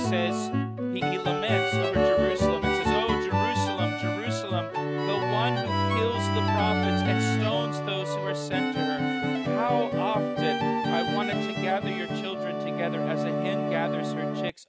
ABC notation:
X:1
M:2/4
L:1/16
Q:1/4=127
K:D
V:1 name="Violin"
z2 d2 z2 c2 | f2 g2 f3 e | d3 c d2 f2 | a2 b2 a3 g |
f4 z4 | a2 b2 a3 g | b2 c'2 b3 a | f2 g2 f3 e |
d6 z2 | f2 g2 f3 e | d3 c d4 | g2 a2 g3 f |
e3 d e4 | d8- | d8 |]
V:2 name="Violin"
F4 z4 | f2 f2 c2 c2 | A2 A2 B2 B2 | A2 A2 B2 B2 |
d2 d2 c2 c2 | A4 d4 | B4 G4 | A4 A4 |
F4 B2 A2 | A2 A2 A2 A2 | G2 G2 G2 G2 | G2 G2 G2 G2 |
G2 G2 G2 G2 | F8- | F8 |]
V:3 name="Viola"
A,4 C2 B,2 | A2 A2 G2 G2 | F2 F2 G2 G2 | F2 F2 D2 D2 |
D2 D2 E2 E2 | F8 | E4 E4 | D4 C4 |
D6 z2 | =C2 C2 C2 C2 | B,2 B,2 B,2 B,2 | _B,2 B,2 B,2 B,2 |
A,2 A,2 A,2 A,2 | A,8- | A,8 |]
V:4 name="Cello" clef=bass
A,,4 A,,4 | D,2 D,2 A,,2 A,,2 | D,,2 D,,2 D,,2 D,,2 | D,,2 D,,2 G,,2 G,,2 |
A,,2 A,,2 A,,2 A,,2 | D,4 B,,4 | G,,4 G,,4 | F,,4 A,,4 |
D,6 z2 | D,2 D,2 D,2 D,2 | D,2 D,2 D,2 D,2 | D,2 D,2 D,2 D,2 |
D,2 D,2 D,2 D,2 | D,8- | D,8 |]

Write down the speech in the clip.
says, he, he laments over Jerusalem and says, Oh, Jerusalem, Jerusalem, the one who kills the prophets and stones those who are sent to her. How often I wanted to gather your children together as a hen gathers her chicks